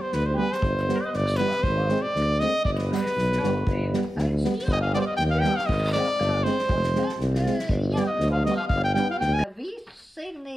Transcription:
0.01 trumpet C5
0.12 tuba D2, trumpet B4, snare
0.26 trumpet C5
0.36 euphonium G3, trombone B3, trumpet B4
0.52 trumpet C5, snare
0.62 tuba G1, kick
0.88 euphonium G3, trombone B3, snare
1.01 trumpet D5
1.05 trumpet D#5
1.14 tuba G1, trumpet D5, snare
1.37 euphonium G3, trombone B3, trumpet B4, snare
1.51 snare
1.63 tuba G#1, trumpet C5, kick
1.89 euphonium G#3, trombone C4, snare
2.02 trumpet D5
2.15 tuba D2, snare
2.40 euphonium G#3, trombone C4, trumpet D#5, snare
2.65 tuba G1, trumpet D5, kick
2.78 trumpet B4, snare
2.91 euphonium G3, trombone B3, snare
3.06 snare
3.17 tuba B1, snare
3.32 snare
3.42 tuba G1, euphonium G3, trombone B3, snare
3.67 tuba G1, kick
3.92 euphonium G3, trombone B3, snare
4.17 tuba D2, snare
4.43 euphonium G3, trombone B3, snare
4.59 snare
4.68 tuba G1, kick
4.72 trumpet D#5
4.82 trumpet F5
4.93 euphonium G3, trombone B3, trumpet C5 D5, snare
5.00 trumpet D5
5.07 trumpet D#5
5.17 tuba D#2, trumpet G5, snare
5.30 trumpet F5
5.40 euphonium G3, trumpet G5
5.44 trombone B3, snare
5.56 trumpet F5, snare
5.66 tuba G#1, trumpet D#5, kick
5.92 euphonium G#3, trombone C4, trumpet D5, snare
6.19 tuba G1, snare
6.44 euphonium G#3, trombone C4, trumpet C5, snare
6.59 snare
6.69 tuba F1, kick
6.84 snare
6.94 euphonium G#3, trombone C4, snare
7.09 snare
7.19 tuba C2, snare
7.35 snare
7.46 euphonium G#3, trombone C4, snare
7.59 snare
7.69 tuba G1, kick
7.94 euphonium G3, trombone B3, trumpet D5, snare
8.07 trumpet D#5
8.19 tuba D2, snare
8.31 trumpet F5
8.44 euphonium G3, trombone B3, trumpet D#5, snare
8.57 trumpet F5
8.68 tuba G1, trumpet F5, kick
8.84 trumpet G5
8.94 euphonium G3, trombone B3, trumpet G5, snare
9.11 trumpet F5
9.19 tuba D2, trumpet G5, snare
9.34 trumpet G#5

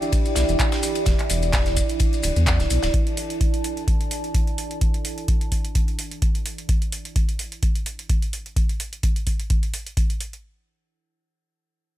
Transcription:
Already playing: analog synth pad D4 E4 G4, ambient pad E4 D5 G5
0.02 closed hi-hat, maracas
0.12 kick, closed hi-hat, ride, maracas
0.25 closed hi-hat, maracas
0.35 analog synth bass B1, snare, open hi-hat, ride, maracas
0.49 analog synth bass E1, closed hi-hat, maracas
0.60 kick, clap, closed hi-hat, maracas
0.72 snare, closed hi-hat, ride, maracas
0.83 open hi-hat, maracas
0.95 closed hi-hat, ride, maracas
1.06 analog synth bass E1, kick, snare, closed hi-hat, ride, maracas
1.19 clap, closed hi-hat
1.29 analog synth bass E1, open hi-hat, ride, maracas
1.43 closed hi-hat, maracas
1.53 kick, snare, clap, closed hi-hat, ride, maracas
1.66 snare, closed hi-hat, maracas
1.77 kick, open hi-hat, ride, maracas
1.85 ambient pad A5, maracas
1.89 closed hi-hat
2.00 kick, closed hi-hat, ride, maracas
2.13 closed hi-hat, maracas
2.23 analog synth bass D1, open hi-hat, ride, maracas
2.36 analog synth bass E2, closed hi-hat, maracas
2.46 kick, snare, clap, closed hi-hat, ride, maracas
2.60 analog synth bass D1, snare, closed hi-hat, maracas
2.70 analog synth bass B1, open hi-hat, ride, maracas
2.83 analog synth bass D1, snare, closed hi-hat, ride, maracas
2.94 kick, closed hi-hat
3.07 closed hi-hat
3.17 open hi-hat
3.30 closed hi-hat
3.41 kick, closed hi-hat
3.54 closed hi-hat
3.64 open hi-hat
3.77 closed hi-hat
3.88 kick, closed hi-hat
4.01 closed hi-hat
4.11 open hi-hat
4.24 closed hi-hat
4.35 kick, closed hi-hat
4.47 closed hi-hat
4.58 open hi-hat
4.71 closed hi-hat
4.81 kick, closed hi-hat
4.94 closed hi-hat
5.05 open hi-hat
5.18 closed hi-hat
5.28 kick, closed hi-hat
5.41 closed hi-hat
5.52 kick, open hi-hat
5.65 closed hi-hat
5.75 kick, closed hi-hat
5.88 closed hi-hat
5.99 open hi-hat
6.11 closed hi-hat
6.22 kick, closed hi-hat
6.35 closed hi-hat
6.46 open hi-hat
6.58 closed hi-hat
6.69 kick, closed hi-hat
6.82 closed hi-hat
6.92 open hi-hat
7.05 closed hi-hat
7.16 kick, closed hi-hat
7.29 closed hi-hat
7.39 open hi-hat
7.52 closed hi-hat
7.63 kick, closed hi-hat
7.75 closed hi-hat
7.86 open hi-hat
7.99 closed hi-hat
8.10 kick, closed hi-hat
8.22 closed hi-hat
8.33 open hi-hat
8.46 closed hi-hat
8.56 kick, closed hi-hat
8.69 closed hi-hat
8.80 open hi-hat
8.93 closed hi-hat
9.03 kick, closed hi-hat
9.16 closed hi-hat
9.27 kick, open hi-hat
9.40 closed hi-hat
9.50 kick, closed hi-hat
9.63 closed hi-hat
9.74 open hi-hat
9.87 closed hi-hat
9.97 kick, closed hi-hat
10.10 closed hi-hat
10.20 open hi-hat
10.33 closed hi-hat

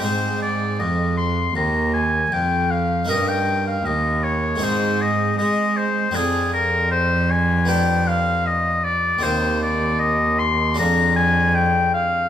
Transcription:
Already playing: harpsichord G#3
0.00 cello G#2, harpsichord G#2 C4 D#4 G#4
0.04 oboe C5
0.42 oboe D5
0.79 cello F2, harpsichord F2, oboe D#5
1.17 oboe C6
1.55 cello D#2, harpsichord D#2, oboe A#5
1.94 oboe G#5
2.32 cello F2, harpsichord F2, oboe G5
2.71 oboe F5
3.05 harpsichord C#4 D#4 A#4
3.09 cello G2, harpsichord G2, oboe D#5
3.28 oboe G5
3.67 oboe F5
3.85 cello D#2, harpsichord D#2, oboe D#5
4.24 oboe C#5
4.56 harpsichord G#3 C4 D#4
4.60 cello G#2, harpsichord G#2 G#4, oboe C5
5.01 oboe D#5
5.38 cello G#3, harpsichord G#3, oboe D#5
5.77 oboe C5
6.11 cello F2, harpsichord C4 D4 G#4
6.16 harpsichord F2, oboe G#4
6.54 oboe A#4
6.91 oboe C5
7.31 oboe G#5
7.65 harpsichord B3 D4 G4, oboe G5
8.08 oboe F5
8.46 oboe D#5
8.85 oboe D5
9.18 harpsichord C4 D#4 G4
9.23 cello D#2, harpsichord D#2, oboe C5
9.63 oboe D5
10.00 oboe D#5
10.39 oboe C6
10.74 cello F2, harpsichord D4 G#4
10.79 harpsichord F2, oboe A#5
11.16 oboe G#5
11.55 oboe G5
11.94 oboe F5

